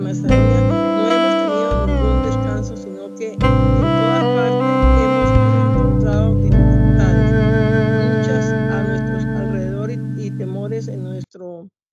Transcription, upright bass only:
0.29 A1
1.71 B1
2.24 A1
3.41 A1
4.82 B1
5.21 A1
5.35 A2
5.74 A1
6.13 G1
6.52 A1

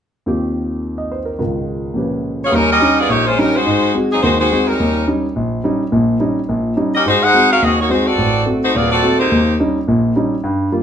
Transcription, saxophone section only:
2.45 B3 F4 G#4 C#5
2.55 G3 C#4 D#4 A#4
2.72 C#4 G4 A#4 D#5
3.00 B3 F4 G#4 D5
3.10 A#3 D#4 G4 C#5
3.27 G#3 C#4 F4 C5
3.40 G3 C#4 D#4 A#4
3.56 G#3 D#4 F#4 C5
4.12 F#3 C4 D#4 G#4
4.23 G#3 D#4 F#4 C5
4.39 G#3 D#4 F#4 C5
4.68 G3 C#4 D#4 A#4
6.95 C#4 G4 A#4 D#5
7.07 G#3 D#4 F#4 C5
7.24 D#4 G#4 C5 F#5
7.52 C#4 F#4 A#4 F5
7.63 C4 F#4 G#4 D#5
7.81 A#3 D#4 F#4 C#5
7.91 G#3 D#4 F#4 C5
8.06 C4 F#4 A4 D5
8.64 A3 D#4 F#4 C5
8.75 B3 F4 G#4 D5
8.91 C4 F#4 A4 D5
9.19 A#3 D#4 G4 C5

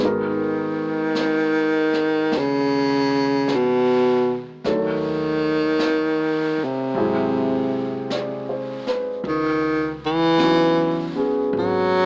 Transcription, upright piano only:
Already playing: G#3 B3 D#5
0.00 D#4 F#4
0.05 A#4
4.64 F#3 A3 D#4 A4 C#5
6.96 F#3 G#3 C4 E4 G#4
8.12 D5
8.49 C5
8.87 B4
10.37 F#3 B3 C#4 D#4
10.41 F#4
11.15 B3 C#4 G#4

